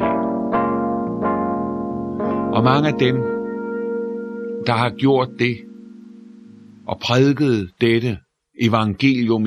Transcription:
0.00 0.48 A#1 loud
0.00 0.53 G3 loud
0.00 0.02 A#3 medium
0.00 0.38 A#3 medium
0.00 0.03 C#4 medium
0.00 0.38 C#4 medium
0.00 0.03 E4 loud
0.00 0.38 E4 loud
0.52 0.99 F#1 medium
0.52 1.08 G#3 loud
0.52 1.09 A#3 loud
0.52 1.09 C#4 medium
0.52 1.09 F4 loud
1.06 1.19 A#1 loud
1.21 1.50 F#2 loud
1.21 1.93 G#3 medium
1.21 1.94 A#3 medium
1.21 1.94 C#4 medium
1.21 1.95 F4 loud
1.56 1.85 E1 medium
1.91 2.20 F1 medium
2.20 6.44 G#3 medium
2.20 6.45 A#3 medium
2.25 6.46 F#1 medium
2.25 6.47 C#4 medium
2.25 5.76 A#4 loud
2.31 6.49 F4 medium

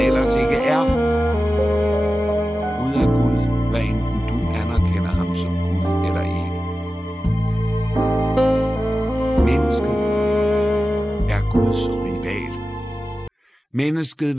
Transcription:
0.00 0.48 G#1 medium
0.00 0.26 C4 medium
0.00 2.94 C4 medium
0.00 2.99 D#4 soft
0.00 3.01 F#4 soft
0.00 2.96 A#4 medium
0.00 3.03 A#4 medium
0.00 2.96 F#5 medium
0.00 2.96 G#5 medium
0.00 13.28 C6 medium
0.25 0.61 A#3 medium
0.53 muted upright bass stroke soft
0.60 0.97 C4 medium
0.87 2.96 D#2 medium
0.95 1.35 A#3 medium
1.33 2.94 G#3 medium
1.58 2.14 C5 soft
1.93 2.61 D5 soft
2.28 2.84 D#5 soft
2.62 3.19 F#5 soft
2.95 7.22 C4 soft
2.95 5.80 D4 soft
2.95 7.24 E4 soft
2.95 7.20 A4 medium
2.95 7.20 E5 soft
3.00 4.38 A#1 medium
3.00 7.25 A4 medium
3.00 7.21 D5 medium
4.42 4.75 E2 medium
4.77 5.09 F2 medium
5.12 7.21 F2 medium
5.81 7.24 D4 soft
5.81 7.25 G4 soft
7.23 9.34 A1 medium
7.23 9.35 A4 medium
7.23 9.35 D#5 medium
7.23 9.35 G5 medium
7.95 9.37 A3 soft
7.95 9.36 C4 soft
7.95 9.38 D#4 soft
7.95 9.38 G4 medium
8.37 8.78 C4 medium
8.76 9.10 A3 medium
9.09 9.46 C4 medium
9.37 11.15 D2 medium
9.37 11.52 A#3 soft
9.37 11.53 C4 soft
9.37 11.53 F4 soft
9.37 11.55 F#4 soft
9.37 11.52 A#4 medium
9.37 11.52 D5 soft
9.37 11.52 F5 medium
9.45 9.81 A#3 medium
9.79 11.45 G#3 medium
11.19 11.52 G#1 soft
11.54 13.28 G1 medium
11.54 13.28 A#3 soft
11.54 13.28 C4 soft
11.54 13.28 F4 medium
11.54 13.28 F4 soft
11.54 13.28 A4 soft
11.54 13.28 A5 medium

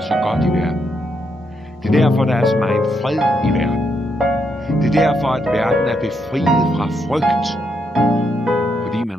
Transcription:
0.00 0.35 B2 soft
0.00 0.39 F3 soft
0.00 0.37 A#3 soft
0.00 0.38 B3 soft
0.00 0.39 C#4 soft
0.00 0.38 D#4 soft
0.00 0.11 C#5 medium
0.00 0.13 D#5 medium
0.00 0.15 F5 medium
0.00 0.11 F#5 medium
0.11 1.60 D#5 medium
0.11 1.59 F#5 medium
0.33 1.87 D#2 soft
0.37 1.89 C#3 soft
0.37 1.87 F#3 soft
0.45 1.93 F3 soft
1.84 3.40 G#2 soft
1.84 3.42 F#3 soft
1.91 3.45 C3 medium
1.91 3.44 A3 soft
2.41 2.65 A4 medium
2.41 2.68 C#5 medium
2.69 3.16 G#4 medium
2.69 3.16 C5 medium
3.18 4.15 F5 medium
3.18 4.17 G#5 medium
3.43 6.45 C#2 soft
3.43 6.46 A#2 soft
3.43 4.67 C#3 soft
3.43 6.45 F3 soft
4.20 4.91 C#5 medium
4.20 4.96 F5 medium
4.68 6.45 C#3 soft
4.68 6.42 D#3 soft
4.68 6.45 G#3 soft
4.97 5.43 C#5 medium
4.97 5.43 F5 medium
5.46 5.51 B4 medium
5.46 5.51 D#5 medium
5.65 5.70 B4 medium
5.71 6.43 A#4 medium
5.71 6.48 C#5 medium
6.39 7.93 F2 soft
6.39 7.95 D#3 soft
6.46 7.95 G#3 soft
6.46 7.17 F5 medium
6.46 7.17 A#5 medium
6.50 7.99 B3 soft
7.22 7.93 F5 medium
7.22 7.94 G#5 medium
7.95 9.04 A#2 soft
7.95 9.04 F3 soft
7.95 9.04 G#3 soft
7.95 9.04 D4 medium
7.95 8.44 F5 medium
7.95 8.48 G#5 medium
8.47 9.04 G#4 medium
8.47 9.04 B4 medium

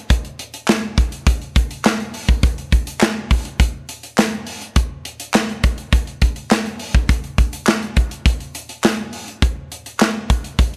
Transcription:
0.10 kick loud
0.10 closed hi-hat loud
0.25 closed hi-hat soft
0.39 closed hi-hat medium
0.54 closed hi-hat medium
0.68 snare loud
0.68 clap medium
0.68 closed hi-hat loud
0.98 kick medium
0.98 closed hi-hat medium
1.12 closed hi-hat soft
1.27 kick loud
1.27 closed hi-hat medium
1.42 closed hi-hat soft
1.56 kick medium
1.56 closed hi-hat medium
1.71 closed hi-hat soft
1.85 snare loud
1.85 clap medium
1.85 closed hi-hat loud
2.00 closed hi-hat soft
2.14 open hi-hat medium
2.29 kick medium
2.29 closed hi-hat soft
2.43 kick loud
2.43 closed hi-hat medium
2.58 closed hi-hat soft
2.72 kick medium
2.72 closed hi-hat medium
2.87 closed hi-hat medium
3.01 snare loud
3.01 clap medium
3.01 closed hi-hat medium
3.31 kick medium
3.31 open hi-hat medium
3.45 closed hi-hat soft
3.60 kick loud
3.60 closed hi-hat loud
3.89 closed hi-hat medium
4.03 closed hi-hat soft
4.18 snare loud
4.18 clap medium
4.18 closed hi-hat loud
4.47 open hi-hat medium
4.62 closed hi-hat soft
4.76 kick loud
4.76 closed hi-hat loud
5.05 closed hi-hat medium
5.20 closed hi-hat medium
5.34 snare loud
5.34 clap medium
5.34 closed hi-hat loud
5.49 closed hi-hat soft
5.63 kick medium
5.63 closed hi-hat medium
5.78 closed hi-hat soft
5.93 kick loud
5.93 closed hi-hat medium
6.07 closed hi-hat soft
6.22 kick medium
6.22 closed hi-hat medium
6.36 closed hi-hat soft
6.51 snare loud
6.51 clap medium
6.51 closed hi-hat loud
6.66 closed hi-hat soft
6.79 open hi-hat medium
6.95 kick medium
6.95 closed hi-hat soft
7.09 kick loud
7.09 closed hi-hat medium
7.24 closed hi-hat soft
7.38 kick medium
7.38 closed hi-hat medium
7.53 closed hi-hat medium
7.67 snare loud
7.67 clap medium
7.67 closed hi-hat loud
7.82 closed hi-hat soft
7.97 kick medium
7.97 closed hi-hat medium
8.11 closed hi-hat soft
8.26 kick loud
8.26 closed hi-hat medium
8.40 closed hi-hat soft
8.55 closed hi-hat medium
8.69 closed hi-hat medium
8.84 snare loud
8.84 clap medium
8.84 closed hi-hat loud
9.13 open hi-hat medium
9.28 closed hi-hat soft
9.42 kick loud
9.42 closed hi-hat medium
9.72 closed hi-hat medium
9.86 closed hi-hat medium
10.00 snare loud
10.00 clap medium
10.00 closed hi-hat loud
10.30 kick medium
10.30 closed hi-hat medium
10.44 closed hi-hat soft
10.59 kick loud
10.59 closed hi-hat medium
10.74 closed hi-hat soft

